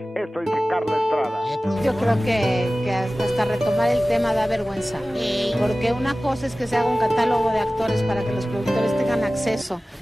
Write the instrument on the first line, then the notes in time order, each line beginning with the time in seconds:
steel-string acoustic guitar
Already playing: A2 B4
0.46 A4
0.87 A4
1.24 A4
1.64 G2
2.03 A2
2.42 B2 B4
3.20 B4
3.61 D5
4.77 F#4
5.15 D5
5.52 B2
5.57 B4
6.73 A4
7.10 A4
7.81 A4
7.88 A2 B4
8.26 B2
8.65 C3 G3 D4 G4 C5